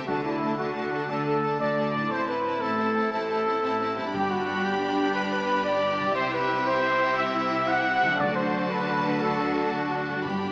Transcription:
Already playing: D3 A3
0.00 D4 D5
0.07 D2 D3 A3 D4 F#4 A5
0.25 A3 D4 E4 A5
0.41 A3 D4 A5
0.58 D2 D3 A3 D4 F#4 A5
0.75 A3 D4 A5
0.92 A3 D4 A5
1.08 D2 D3 A3 D4 A4 A5
1.26 A3 D4 A4 A5
1.43 A3 D4 A5
1.59 D2 D3 A3 D4 D5 A5
1.76 A3 D4 A5
1.93 A2 A3 D4 A5
1.98 A3
2.02 E4
2.06 A1 C4 C5
2.11 A2 E4 C5 A5
2.26 C4 E4 B4 A5
2.44 C4 E4 A5
2.61 A1 A2 C4 E4 A4 A5
2.77 C4 E4 A5
2.95 C4 E4 A5
3.12 A1 A2 C4 E4 A4 A5
3.29 C4 E4 A5
3.45 C4 E4 A5
3.62 A1 A2 C4 E4 A5
3.80 C4 E4 A5
3.96 G2 C4 E4 A5
4.01 B3
4.05 G4
4.10 G1 D4 D5
4.14 G2 G4 B5
4.31 F#4
4.65 G4
5.14 B4
5.31 B4
5.65 D5
5.98 C3
6.03 G3
6.07 G4
6.11 E5
6.16 C2 C3 E4 C5 E5
6.33 B4
6.67 C5
7.17 E5
7.34 E5
7.68 F#5
8.01 D3
8.06 F#3
8.10 D4
8.15 D2 D5
8.19 D3 D4 F#4 D5 A5
8.36 C5
8.70 B4
9.21 A4
9.73 F#4
9.90 F#4
10.08 G2
10.13 G3
10.17 D4
10.22 G1 G2 G4 B4 B5

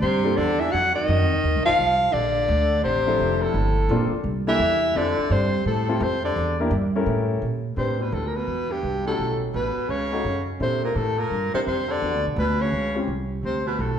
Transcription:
0.01 G2 C3 C5
0.24 G3 A#3 D4 F4 A4
0.37 E2 D3 D5
0.60 E3 E5
0.72 F2 F#3 F#5
0.94 D#3 D#5
1.08 F#2
1.20 F2
1.32 D#2
1.44 D#2
1.56 C2
1.65 A1 F3 F5
1.79 C2
2.12 A#1 D3 D5
2.48 D2
2.83 A1 C3 C5
3.07 F3 C4 D4 E4 A4
3.19 F1
3.41 A2 A4
3.54 G1
3.89 A#1 A#3 C4 D4 F4 A4
4.12 muted upright bass stroke
4.24 C2
4.47 E3 A#3 D4 E4 G4 A4 E5
4.59 E2
4.95 F2 D3 C4 E4 F4 G4 A4 D5
5.18 muted upright bass stroke
5.30 G2 C3 C5
5.65 A2 A4
5.89 C4 E4 F4 G4 A4
6.00 F2 C3 C5
6.24 D3 D5
6.36 E2
6.60 A#3 D4 E4 G4 A#4
6.71 G2
6.96 C#4 E4 G4 A4 A#4
7.06 A2
7.42 A#2
7.77 A2 C3 C4 D4 G4 B4 C5
7.99 B2 B4
8.12 D2 A2 A4
8.25 A#2 A#4
8.35 B2 B4
8.47 E2
8.70 G2 G4
8.83 C2
9.06 A2 C#4 D#4 F#4 G4 A4
9.19 B1
9.53 A1 B2 B4
9.77 muted upright bass stroke
9.89 C#2 C#3 C#5
10.12 C#4 D#4 F#4 A4
10.24 F#2
10.60 A#2 C3 C4 D4 E4 A4 C5
10.83 A#2 A#4
10.95 A2 A4
11.18 A#2 A#4
11.30 G2
11.54 C3 C4 D4 E4 C5, muted upright bass stroke
11.66 F2 C3 C5
11.89 D3 D5
12.01 E2 B3 D4 F#4 G4
12.14 D2
12.25 B1
12.36 D2 B2 B4
12.60 C#3 C#5
12.72 C#2
12.95 C4 C#4 F4 G4
13.08 C2
13.43 D2 C3 C5
13.66 B2 B4
13.79 B1 A2 A4

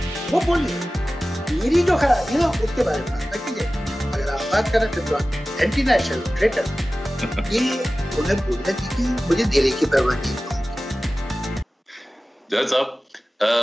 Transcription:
Already playing: F3 A3 D4 F4 G4 A4 D5 F5 A5, noise sweep
0.02 closed hi-hat, shaker
0.15 F3 A3 D4 G4, muted clean electric guitar stroke, open hi-hat, shaker
0.28 F3 C4, closed hi-hat, shaker
0.41 kick, snare, clap, closed hi-hat, shaker
0.55 F2 F3 A3 C4 D4 F4, closed hi-hat, shaker
0.68 F3, muted clean electric guitar stroke, open hi-hat, shaker
0.81 D4, closed hi-hat, shaker
0.94 F3 A3 D4 G4, kick, closed hi-hat, shaker
1.08 C4, clap, closed hi-hat, shaker
1.21 F2 F3 A3 D4 G4, muted clean electric guitar stroke, open hi-hat, shaker
1.35 A3, closed hi-hat, shaker
1.48 F3, kick, snare, clap, closed hi-hat, shaker
1.61 C4, closed hi-hat, shaker
1.74 F2 F3 A3 D4 F4, muted clean electric guitar stroke, open hi-hat, shaker
1.88 C#2 D4, closed hi-hat, shaker
2.01 D2 A3 C4 D4 A4 C5 D5 F5 C6, kick, closed hi-hat, crash, impact, shaker
2.14 shaker
2.27 F3 A3 C4 D4 A4, open hi-hat, shaker
2.41 C2, muted clean electric guitar stroke, shaker
2.54 muted clean electric guitar stroke, kick, snare, clap, closed hi-hat, shaker
2.67 F3 A3 C4 D4 A4, shaker
2.80 A1 A3 D5, open hi-hat, shaker
2.94 F3 A3 C4 D4 A4, shaker
3.07 D2 D4 F5, kick, closed hi-hat, shaker
3.20 muted clean electric guitar stroke, clap, shaker
3.33 F3 A3 C4 D4 A4, open hi-hat, shaker
3.47 F4, shaker
3.60 D4 F5, kick, snare, clap, closed hi-hat, shaker
3.73 C2 F3 A3 C4 D4 A4, shaker
3.87 C2, muted clean electric guitar stroke, open hi-hat, shaker
4.00 C#2 C4, shaker
4.13 D2 F3 A3 C4 D4 A4 D5, kick, closed hi-hat, shaker
4.27 shaker
4.40 F3 A3 C4 D4 A4 D5, open hi-hat, shaker
4.53 D2, muted clean electric guitar stroke, shaker
4.66 C5, muted clean electric guitar stroke, kick, snare, clap, closed hi-hat, shaker
4.80 F3 A3 C4 D4 A4, shaker
4.93 D2 A3 D5, open hi-hat, shaker
5.06 F3 A3 C4 D4 A4, shaker
5.20 D4, kick, closed hi-hat, shaker
5.33 D3, muted clean electric guitar stroke, clap, shaker
5.46 F3 A3 C4 D4 A4, open hi-hat, shaker
5.59 D2 F4, shaker
5.73 D4, kick, snare, clap, closed hi-hat, shaker
5.86 F3 A3 C4 D4 A4, shaker
5.99 E2, muted clean electric guitar stroke, open hi-hat, shaker
6.12 C4, shaker
6.25 F1 F3 A3 C4 D4 G4 C5 D5 A5, kick, closed hi-hat, shaker
6.39 shaker
6.52 F3 A3 C4 D4 G4, open hi-hat, shaker
6.65 G1, muted clean electric guitar stroke, shaker
6.79 muted clean electric guitar stroke, kick, snare, clap, closed hi-hat, shaker
6.92 F3 A3 C4 D4 G4, shaker
7.05 F1 A3 D5, open hi-hat, shaker
7.18 F3 A3 C4 D4 G4, shaker
7.32 A1 D4 F5, kick, closed hi-hat, shaker
7.45 muted clean electric guitar stroke, clap, shaker
7.58 F3 A3 C4 D4 G4, open hi-hat, shaker
7.72 F4, shaker
7.85 D4 F5, kick, snare, clap, closed hi-hat, shaker
7.98 G1 F3 A3 C4 D4 G4, shaker
8.12 D#1, muted clean electric guitar stroke, open hi-hat, shaker
8.25 E1 C4, shaker
8.38 F1 F3 A3 C4 D4 G4 D5, kick, closed hi-hat, shaker
8.52 shaker
8.65 F3 A3 C4 D4 G4, open hi-hat, shaker
8.78 F1, muted clean electric guitar stroke, shaker
8.91 C5, muted clean electric guitar stroke, kick, snare, clap, closed hi-hat, shaker
9.04 F3 A3 C4 D4 G4, shaker
9.18 F1 A3 D5, open hi-hat, shaker
9.31 F3 A3 C4 D4 G4, shaker
9.44 C4, kick, closed hi-hat, shaker
9.57 F2, muted clean electric guitar stroke, clap, shaker
9.71 F3 A3 C4 D4 A4, open hi-hat, shaker
9.84 F1 A3, shaker
9.97 G1 C4, kick, snare, clap, closed hi-hat, shaker
10.10 F3 A3 C4 D4 G4, shaker
10.24 C#2, muted clean electric guitar stroke, open hi-hat, shaker
10.37 D4, shaker
10.50 D2 F3 A3 C4 D4 A4 D5 F5 C6, kick, closed hi-hat, shaker
10.64 shaker
10.77 F3 A3 C4 D4 A4, open hi-hat, shaker
10.90 C2, muted clean electric guitar stroke, shaker
11.03 muted clean electric guitar stroke, kick, snare, clap, closed hi-hat, shaker
11.17 F3 A3 C4 D4 A4, shaker
11.30 A1 A3 A5, open hi-hat, shaker
11.43 F3 A3 C4 D4 A4, shaker
11.57 D2 D4, kick, closed hi-hat, shaker

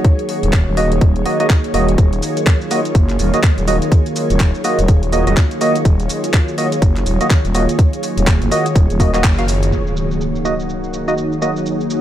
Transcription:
Already playing: D#3 F#3 A#3 F#4 G#4 C#5
0.04 kick, closed hi-hat
0.19 closed hi-hat
0.29 open hi-hat
0.43 D#1, closed hi-hat
0.53 kick, clap, closed hi-hat
0.68 D#1
0.77 A#3 F#4 D#5, open hi-hat
0.92 closed hi-hat
1.01 D#1, kick, closed hi-hat
1.16 closed hi-hat
1.26 A#3 F#4 D#5, open hi-hat
1.40 A#3 F#4 D#5, closed hi-hat
1.50 kick, clap, closed hi-hat
1.64 closed hi-hat
1.74 D#1 A#3 F#4 D#5, open hi-hat
1.88 closed hi-hat
1.98 D#1 F4, kick, closed hi-hat, shaker
2.13 closed hi-hat, shaker
2.22 open hi-hat, shaker
2.37 closed hi-hat, shaker
2.47 kick, clap, closed hi-hat, shaker
2.61 shaker
2.71 A#3 F#4 D#5, open hi-hat, shaker
2.85 closed hi-hat, shaker
2.95 F#1, kick, closed hi-hat, shaker
3.09 clap, closed hi-hat, shaker
3.19 D#1, open hi-hat, shaker
3.34 A#3 F#4 D#5, closed hi-hat, shaker
3.43 kick, clap, closed hi-hat, shaker
3.58 D#1, closed hi-hat, shaker
3.68 A#3 F#4 D#5, open hi-hat, shaker
3.82 closed hi-hat, shaker
3.92 kick, closed hi-hat, shaker
4.06 closed hi-hat, shaker
4.16 open hi-hat, shaker
4.30 D#1, closed hi-hat, shaker
4.40 kick, clap, closed hi-hat, shaker
4.55 shaker
4.64 A#3 F#4 D#5, open hi-hat, shaker
4.79 D#1, closed hi-hat, shaker
4.88 kick, closed hi-hat, shaker
5.03 closed hi-hat, shaker
5.13 A#3 F#4 D#5, open hi-hat, shaker
5.27 D#1 A#3 F#4 D#5, closed hi-hat, shaker
5.37 kick, clap, closed hi-hat, shaker
5.51 closed hi-hat, shaker
5.61 A#3 F#4 D#5, open hi-hat, shaker
5.75 closed hi-hat, shaker
5.85 D#1, kick, closed hi-hat, shaker
6.00 closed hi-hat, shaker
6.09 open hi-hat, shaker
6.24 closed hi-hat, shaker
6.34 kick, clap, closed hi-hat, shaker
6.48 shaker
6.58 A#3 F#4 D#5, open hi-hat, shaker
6.72 closed hi-hat, shaker
6.82 F#1, kick, closed hi-hat, shaker
6.96 clap, closed hi-hat, shaker
7.06 D#1, open hi-hat, shaker
7.21 A#3 F#4 D#5, closed hi-hat, shaker
7.30 kick, clap, closed hi-hat, shaker
7.45 D#1, closed hi-hat, shaker
7.55 A#3 F#4 D#5, open hi-hat, shaker
7.69 closed hi-hat, shaker
7.79 kick, closed hi-hat, shaker
7.93 closed hi-hat, shaker
8.03 open hi-hat, shaker
8.17 D#1, closed hi-hat, shaker
8.27 kick, clap, closed hi-hat, shaker
8.42 F#1, closed hi-hat, shaker
8.51 A#3 F#4 D#5, open hi-hat, shaker
8.66 closed hi-hat, shaker
8.76 D#1, kick, closed hi-hat, shaker
8.90 D#1, closed hi-hat, shaker
9.00 A#3 F#4 D#5, kick, open hi-hat, shaker
9.14 A#3 F#4 D#5, clap, closed hi-hat, shaker
9.24 F#1, kick, clap, closed hi-hat, shaker
9.38 A#3 F#4 F5, closed hi-hat, shaker
9.48 open hi-hat, shaker
9.63 closed hi-hat, shaker
9.72 D#3 F#3 A#3 D#4 F#4, impact, shaker
9.87 shaker
9.97 shaker
10.08 G#4, shaker
10.16 C#5
10.21 shaker
10.35 shaker
10.45 A#3 F#4 D#5, shaker
10.60 shaker
10.69 shaker
10.84 shaker
10.94 shaker
10.99 F#5
11.08 A#3 F#4 D#5, shaker
11.18 shaker
11.32 shaker
11.42 A#3 F#4 D#5, shaker
11.56 shaker
11.66 shaker
11.81 shaker
11.90 shaker

